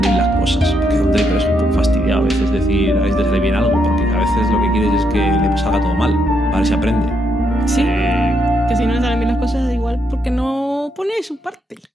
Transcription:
Already playing: clean electric guitar A#3, analog synth pad A#3 C4 D4
0.03 analog synth bass A#1, soft synth lead F5, snare
0.32 analog synth bass A1, clean electric guitar D4, floor tom
0.47 floor tom
0.60 analog synth bass A#1, analog synth pad G#3 C4 G4, clean electric guitar D#4, soft synth lead D#5, qanun G5, kick, floor tom
0.89 analog synth bass A#1, clean electric guitar D4
1.03 floor tom
1.16 analog synth bass A#1, soft synth lead D#5, qanun F5, snare
1.45 analog synth bass D#2, clean electric guitar D#4, floor tom
1.74 analog synth bass A#1, clean electric guitar C4, kick, floor tom
2.02 analog synth bass A#1, clean electric guitar C4
2.30 analog synth bass A#1, snare
2.58 analog synth bass G#1, clean electric guitar D#4, floor tom
2.73 floor tom
2.86 analog synth bass A#1, analog synth pad G3 A#3 F4, clean electric guitar D4, soft synth lead D5
3.15 analog synth bass A#1, clean electric guitar C4
3.43 analog synth bass A#1
3.71 analog synth bass D2, clean electric guitar D4, soft synth lead A#5
4.00 analog synth bass A#1, clean electric guitar A#3
4.28 analog synth bass A#1, clean electric guitar A#3
4.57 analog synth bass A#1
4.84 analog synth bass A1, clean electric guitar D4
5.13 analog synth bass A#1, analog synth pad D#3 D4, clean electric guitar D#4, soft synth lead G5
5.41 analog synth bass A#1, clean electric guitar D4
5.69 analog synth bass A#1, soft synth lead A#5
5.98 analog synth bass D2, clean electric guitar D#4
6.26 analog synth bass A#1, analog synth pad A3 A#3 D4, clean electric guitar D4, soft synth lead A5
6.54 analog synth bass A#1, clean electric guitar D4
6.83 analog synth bass A#1
7.11 analog synth bass A1, clean electric guitar F4
7.39 analog synth bass A#1, analog synth pad A#2 A#3 C4 D4 A5, clean electric guitar A#3, soft synth lead F5
7.43 clean electric guitar D4 F4
7.51 clean electric guitar A#4

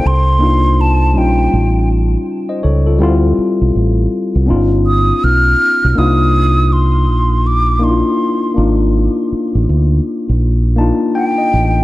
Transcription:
Already playing: tine electric piano A4 C5
0.05 fingered electric bass C2, flute C6
0.39 tine electric piano A#3 D4 D#4
0.43 tine electric piano F4
0.81 flute A5
1.13 fingered electric bass A#1, tine electric piano G3 C#4 D#4
1.18 tine electric piano F4, flute G5
1.53 fingered electric bass A1
2.49 tine electric piano C5 D#5
2.63 fingered electric bass C#2, tine electric piano A4 C#5
2.87 tine electric piano F4 A4
2.99 fingered electric bass D2, tine electric piano G3 C4 E4
3.03 tine electric piano F4
3.38 muted fingered electric bass stroke
3.61 fingered electric bass B1
3.75 fingered electric bass A1
4.35 fingered electric bass C2
4.46 fingered electric bass G1, tine electric piano B3 C#4 D#4
4.50 tine electric piano F4
4.87 flute D#6
5.24 fingered electric bass B1, flute F6
5.84 fingered electric bass B1
5.95 fingered electric bass C2, tine electric piano A#3 D4 D#4 F4, flute D#6
6.73 flute C6
7.09 fingered electric bass A#1
7.47 flute D6
7.79 tine electric piano A#3 D4 D#4
7.84 tine electric piano E4, flute C6
7.91 tine electric piano F4
8.54 fingered electric bass G#1, tine electric piano A#3 D4 D#4
8.59 tine electric piano F4
9.32 muted fingered electric bass stroke
9.55 fingered electric bass A1
9.69 fingered electric bass D2
10.29 fingered electric bass A#1
10.76 tine electric piano A#3 D4 D#4 A5
10.81 tine electric piano F4
11.15 tine electric piano G5, flute G5
11.38 tine electric piano D#5
11.54 fingered electric bass A1

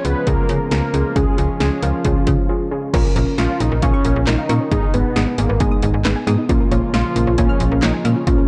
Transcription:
Already playing: analog synth pad C#3 F3 G#3 B3 F4
0.05 fm bass C#2, synth pluck C#4 F4 G#4, analog synth lead B4, closed hi-hat
0.27 fm bass C#2, synth pluck C#4 F4 G#4, analog synth lead A#4, kick, closed hi-hat
0.49 fm bass C#3, synth pluck C#4 F4 G#4, closed hi-hat
0.71 fm bass C#2, synth pluck C#4 F4 G#4, analog synth lead A#4, snare, closed hi-hat
0.94 fm bass C#2, synth pluck C#4 F4 G#4, closed hi-hat
1.16 fm bass C#2, synth pluck C#4 F4 G#4, analog synth pad C#4, analog synth lead G#4, kick, closed hi-hat
1.38 fm bass C#2, synth pluck C#4 F4 G#4, closed hi-hat
1.60 fm bass C#2, synth pluck C#4 F4 G#4, analog synth lead G#4, snare, closed hi-hat
1.82 fm bass C#2, synth pluck C#4 F4 A#4, analog synth lead F4, closed hi-hat
2.05 fm bass C#2, synth pluck C#4 F4 G#4, kick, closed hi-hat
2.27 fm bass C#3, synth pluck C#4 F4 G#4, kick, closed hi-hat
2.49 synth pluck C#4 F4 G#4
2.71 synth pluck C#4 F4 G#4
2.94 fm bass A#1, synth pluck C#4 F4 A#4, synth arpeggio sound C#4, kick, closed hi-hat, crash
3.05 synth arpeggio sound G#4
3.16 fm bass A#1, synth pluck C#4 F4 A#4, synth arpeggio sound A#4, closed hi-hat
3.38 fm bass A#1, synth pluck C#4 F4 A#4, analog synth lead F4, synth arpeggio sound C#6, snare, closed hi-hat
3.49 synth arpeggio sound C#4
3.60 fm bass A#1, synth pluck C#4 F4 A#4, analog synth lead D#4, synth arpeggio sound G#4, closed hi-hat
3.71 fm bass A#1, synth arpeggio sound A#4
3.82 fm bass A#1, synth pluck C#4 F4 C#5, analog synth lead C#4, synth arpeggio sound F5, kick, closed hi-hat
3.94 synth arpeggio sound C#6
4.05 fm bass A#1, synth arpeggio sound C#4, synth pluck C#4 F4 A#4, closed hi-hat
4.16 fm bass A#1, synth arpeggio sound G#4
4.27 fm bass A#1, synth pluck C#4 F4 A#4, analog synth lead D#4, synth arpeggio sound A#4, snare, clap, closed hi-hat
4.38 synth arpeggio sound F5
4.49 fm bass A#2, synth pluck C#4 F4 A#4, synth arpeggio sound C#6, closed hi-hat
4.60 synth arpeggio sound C#4
4.71 fm bass G#1, synth pluck B3 D#4 G#4, synth arpeggio sound D#4, analog synth lead D#4, kick, closed hi-hat
4.83 synth arpeggio sound G#4
4.94 fm bass G#1, synth pluck B3 D#4 G#4, analog synth lead B3, synth arpeggio sound B4, closed hi-hat
5.16 fm bass G#1, synth pluck B3 D#4 G#4, synth arpeggio sound D#6, snare, closed hi-hat
5.27 synth arpeggio sound D#4
5.38 fm bass G#1, analog synth lead A#3, synth pluck B3 D#4 G#4, synth arpeggio sound G#4, closed hi-hat
5.49 fm bass G#1, synth arpeggio sound B4
5.60 fm bass G#1, analog synth lead G#3, synth pluck B3 D#4 G#4, synth arpeggio sound G#5, kick, closed hi-hat
5.71 synth arpeggio sound D#6
5.82 fm bass G#1, synth pluck B3 D#4 G#4, synth arpeggio sound D#4, closed hi-hat
5.94 fm bass G#1, synth arpeggio sound G#4
6.05 fm bass G#1, synth pluck B3 D#4 G#4, synth arpeggio sound B4, snare, clap, closed hi-hat
6.16 synth arpeggio sound G#5
6.27 fm bass G#2, synth pluck B3 D#4 G#4, synth arpeggio sound D#6, closed hi-hat
6.38 synth arpeggio sound D#4
6.49 fm bass A#1, analog synth pad C#3 F3 G#3 A#3 F4, synth pluck A#3 C#4 F4, synth arpeggio sound F4, kick, closed hi-hat
6.60 synth arpeggio sound A#4
6.71 fm bass A#1, synth pluck A#3 C#4 F4, synth arpeggio sound C#5, closed hi-hat
6.94 fm bass A#1, synth pluck A#3 C#4 F4, analog synth lead F4, synth arpeggio sound F6, snare, closed hi-hat
7.05 synth arpeggio sound F4
7.16 fm bass A#1, synth pluck A#3 C#4 F4, synth arpeggio sound A#4, closed hi-hat
7.27 fm bass A#1, synth arpeggio sound C#5
7.38 fm bass A#1, synth pluck A#3 C#4 F4, analog synth lead C#4, synth arpeggio sound G#5, kick, closed hi-hat
7.49 synth arpeggio sound F6
7.60 fm bass A#1, synth pluck A#3 C#4 F4, synth arpeggio sound F4, closed hi-hat
7.71 fm bass A#1, synth arpeggio sound A#4
7.82 fm bass A#1, synth pluck A#3 C#4 F4, analog synth lead D#4, synth arpeggio sound C#5, snare, clap, closed hi-hat
7.94 synth arpeggio sound G#5
8.05 fm bass A#2, synth pluck A#3 C#4 F4, analog synth lead C#4, synth arpeggio sound F6, closed hi-hat
8.16 synth arpeggio sound F4
8.27 fm bass A#1, synth pluck A#3 C#4 F4, synth arpeggio sound F4, kick, closed hi-hat
8.38 synth arpeggio sound A#4

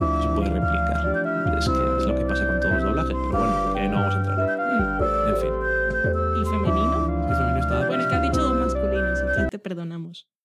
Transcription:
0.00 808-style bass D2, felt piano F3 D4 E4, glass harmonica A3 D4 D5, soft synth lead E5, flute D6
0.30 felt piano E3 F3 D4
0.42 soft synth lead F5
0.62 808-style bass D2, flute F6
0.93 flute F6
1.03 felt piano F3 D4 G4, soft synth lead D5
1.15 flute G6
1.25 soft synth lead E5, flute F6
1.44 808-style bass D2, felt piano F3 D4 E4, soft synth lead F5
1.65 808-style bass C2, felt piano C3 G3 E4, glass harmonica G3 C5, soft synth lead C5, flute E6
1.96 felt piano C3 G3 E4
2.08 soft synth lead D5
2.29 flute G6
2.61 flute G6
2.70 808-style bass C2, felt piano C3 G3 E4, soft synth lead E5
2.81 flute E6
3.13 flute C6
3.32 808-style bass G1, felt piano G3 D4 B4, glass harmonica D4 B4, soft synth lead F5, flute D6
3.64 felt piano G3 D4 B4
3.75 soft synth lead G5
3.96 808-style bass G2, flute F6
4.27 flute F6
4.36 felt piano G3 D4 B4, soft synth lead E5
4.48 flute G6
4.58 soft synth lead F5, flute F6
4.78 808-style bass G1, felt piano G3 D4 B4, soft synth lead G5
4.99 808-style bass A1, felt piano A3 G4 C5, glass harmonica A3 G4 C5, soft synth lead D5, flute E6
5.30 felt piano A3 G4 C5
5.42 soft synth lead C5
5.62 flute G6
5.93 flute G6
6.03 808-style bass E2, felt piano A3 G4 C5
6.14 flute E6
6.46 flute C6
6.65 808-style bass D2, felt piano F3 D4 E4, glass harmonica A3 D4 D5, soft synth lead E5, flute D6
6.96 felt piano E3 F3 D4
7.08 soft synth lead F5
7.29 808-style bass D2, flute F6
7.60 flute F6
7.70 felt piano F3 D4 G4, soft synth lead D5
7.81 flute G6
7.92 soft synth lead E5, flute F6
8.11 808-style bass D2, felt piano F3 D4 E4, soft synth lead F5
8.32 808-style bass C2, felt piano C3 G3 E4, glass harmonica G3 C5, soft synth lead C5, flute E6
8.63 felt piano C3 G3 E4
8.75 soft synth lead D5
8.96 flute G6
9.27 flute G6
9.36 808-style bass C2, felt piano C3 G3 E4, soft synth lead E5

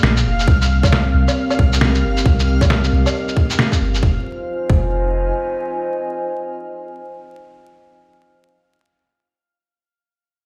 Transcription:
Already playing: analog synth pad A#3 F4 G#4 D5, synth texture F5
0.03 808-style bass A#1, snare
0.17 shaker
0.25 808-style bass F1
0.39 shaker
0.47 808-style bass C2, analog synth pad C4, kick
0.62 shaker
0.69 analog synth pad A#4
0.83 kick, low woodblock, shaker
0.92 analog synth pad G4, snare
1.14 808-style bass C2
1.28 low woodblock, shaker
1.50 low woodblock, shaker
1.59 808-style bass C2, kick
1.63 analog synth pad D#5
1.73 shaker
1.81 snare
1.95 shaker
2.04 808-style bass G1
2.17 shaker
2.26 808-style bass C2, kick
2.40 shaker
2.61 kick, low woodblock, shaker
2.70 snare
2.84 shaker
2.93 808-style bass C2
3.06 low woodblock, shaker
3.28 shaker
3.37 kick
3.50 shaker
3.59 snare
3.72 kick, shaker
3.81 808-style bass G1
3.95 shaker
4.03 808-style bass F1, analog synth pad F4, kick
4.11 analog synth pad C5
4.18 analog synth pad D#5
4.22 analog synth pad G#5
4.69 808-style bass F1, kick

